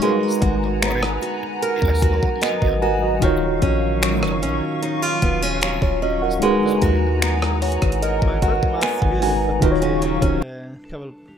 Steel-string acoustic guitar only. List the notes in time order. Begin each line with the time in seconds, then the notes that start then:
Already playing: D#3 C#4
0.02 G#3
0.42 F#4
0.82 B3
1.22 F#4
1.62 A#4
2.02 F#4
2.42 B3
2.82 F#4
3.22 D#3
3.62 C#4
4.02 F#3
4.42 C#4
4.82 D#4
5.02 F4
5.22 B3
5.42 C#4
5.62 F#3
6.02 C#4
6.42 G#3
6.82 F#4
7.22 B3
7.63 F#4
8.02 A#4
8.42 F#4
8.82 B3
9.22 F#4
9.62 D#3
9.82 C#4
10.02 F#3
10.22 C#4